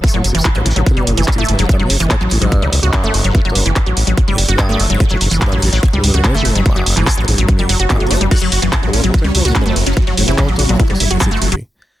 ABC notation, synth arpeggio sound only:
X:1
M:4/4
L:1/16
Q:1/4=145
K:F#phr
V:1 name="Synth arpeggio sound" clef=bass
z F, z E, z F, z F, z G, z E, z A, z F, | z F, z E, z F, z F, z G, z F z A, z F, | z F, z E, z F, z F, z G, z F z A, z F, | z F, z E, z F, z F, z G, z F z A, z F, |
z F, z E, z F, z F, z G, F, F z F, A, G, | z F, z E, z F, z F, z G, z F z A, z F, | z F, z E, z F, z F, z G, z F z A, z F, |]